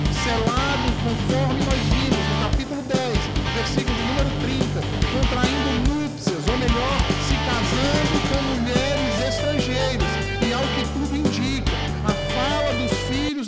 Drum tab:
CC |----------------|x---------------|----------------|----------------|
HH |o-o-o-o-o-o-o---|o-o-o-o-o-o-o-o-|o-o-o-o-o-o-o-o-|o-o-o-o-o-o-o-o-|
SD |----o-------o--o|----o-------o---|----o-------o---|----o-------o---|
T1 |--------------o-|----------------|----------------|----------------|
BD |o----o--o-------|o-o-----o-----o-|o----o--o-------|o-o-----o-----o-|

CC |----------------|x---------------|----------------|----------------|
HH |o-o-o-o---------|--x-x-x-x-x-x-x-|x-x-x-x-x-x-x-x-|x-x-x-x-x-x-x-x-|
SD |----o---oooooooo|----o-------o---|----o-------o---|----o-------o---|
T1 |----------------|----------------|----------------|----------------|
BD |o--o--o---------|o---------------|o---------------|o---------------|